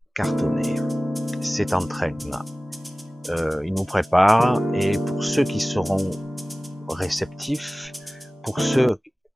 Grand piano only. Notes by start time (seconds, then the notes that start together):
0.22 D3 A#3 C4 E4
4.39 D3 G3 A#3 F4
8.57 D3 A#3 C4 E4